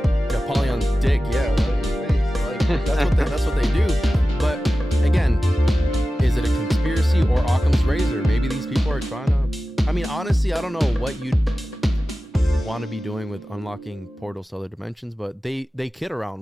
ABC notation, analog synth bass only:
X:1
M:4/4
L:1/16
Q:"Swing 16ths" 1/4=117
K:Dm
V:1 name="Analog synth bass" clef=bass
G,,, z F,,, z3 G,,,3 z B,,, G,,,2 z D,,, z | G,,, z F,,, z3 G,,,3 z B,,, G,,,2 D,, G,,, C,, | D,, z C,, z3 D,,3 z F,, D,,2 z A,,, z | D,, z C,, z3 D,,3 z F,, D,,2 z A,,, z |
z16 | z16 | D,,2 z12 z2 |]